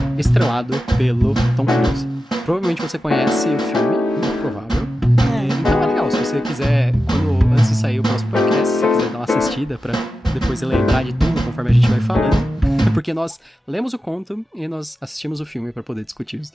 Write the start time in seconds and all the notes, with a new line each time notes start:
Already playing: C#3
0.25 B2
0.41 snare
0.72 snare
0.88 B2, brush sweep, snare
1.21 A2
1.36 B2, snare
1.67 A3 C#4 D4 E4 F#4, snare
1.83 C#3, brush sweep, snare
2.31 snare
2.63 snare
2.79 brush sweep, snare
3.10 A3 C#4 D4 E4 F#4
3.27 snare
3.59 snare
3.74 A3 C#4 D#4 E4 G4, brush sweep, snare
4.22 snare
4.70 C#3, brush sweep, snare
5.02 B2
5.18 C#3, snare
5.49 snare
5.64 D#3 G#3 B3 D#4 F#4 G#4, brush sweep, snare
6.13 snare
6.45 snare
6.61 B2, brush sweep, snare
6.93 D#2
7.09 F#2, snare
7.41 B2
7.57 A2, brush sweep, snare
8.04 snare
8.34 A3 C4 D#4 F4 G4, snare
8.51 brush sweep, snare
8.82 A3 C4 D#4 F4 A4
8.99 snare
9.28 A3 C4 D4 E4 A4
9.46 brush sweep, snare
9.93 snare
10.25 D#3, snare
10.41 E3, brush sweep, snare
10.72 G2 A3 C4 D4 E4 G4
10.88 C3, snare
11.20 E3, snare
11.36 D#3, brush sweep, snare
11.68 B2
11.83 A2, snare
12.14 C#3 F#3 A3 C#4 D#4 G#4
12.31 D#3, brush sweep, snare
12.62 C#3
12.79 A2, snare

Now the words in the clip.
estrelado pelo Tom Cruise. Provavelmente você conhece o filme, é muito provável. É, então é legal, se você quiser, quando antes de sair o próximo podcast, se quiser dar uma assistida pra depois lembrar de tudo conforme a gente vai falando, porque nós lemos o conto e nós assistimos o filme pra poder discutir os e